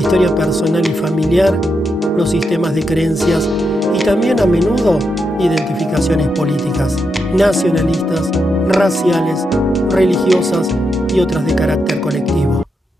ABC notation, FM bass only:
X:1
M:4/4
L:1/16
Q:"Swing 16ths" 1/4=76
K:Abmix
V:1 name="FM bass" clef=bass
F,,,3 z3 C,, F,, E,,2 z A,,, z2 =E,,,2 | F,,,3 z3 A,,,4 B,,,2 z2 D,,2 | z2 D,,2 A,,,2 z _C,, z E,, E,,2 z4 | A,,,3 z3 _C,,4 D,,2 z2 E,,2 |]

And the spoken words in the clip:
historia personal y familiar, los sistemas de creencias y también a menudo identificaciones políticas, nacionalistas, raciales, religiosas y otras de carácter colectivo.